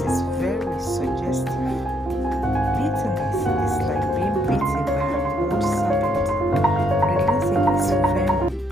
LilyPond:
<<
  \new Staff \with { instrumentName = "Upright piano" } { \time 4/4 \key aes \major \tempo 4 = 116 << { aes''8 r2. r8 | r16 aes''8 r2. r16 | r16 c'''8 r2. r16 | r16 bes''8 r2. r16 | } \\ { \tuplet 3/2 { r8 c''8 bes'8 aes''8 f'8 aes''8 c''8 aes''8 g''8 aes''8 f'8 aes''8 } | ges''8 ges''16 c''16 aes''16 c''16 aes''16 ges'16 ges''16 aes''16 ges''16 c''16 aes''16 c''16 aes''16 ges'16 | f''8 f''16 des''16 c'''16 des''16 c'''16 f'16 f''16 c'''16 f''16 des''16 c'''16 des''16 c'''16 f'16 | f''8 f''16 des''16 bes''16 des''16 bes''16 f'16 f''16 bes''16 f''16 des''16 bes''16 des''16 bes''16 f'16 | } >> }
  \new Staff \with { instrumentName = "Upright piano" } { \clef bass \time 4/4 \key aes \major f,8 c'8 r8 c'8 c8 c'8 r8 c'8 | aes,,2 ees,8 r4. | des,2 aes,8 r4. | g,,2 g,8 r4. | }
>>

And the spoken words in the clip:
is very suggestive. Bitterness is like being bitten by an old serpent, releasing its venom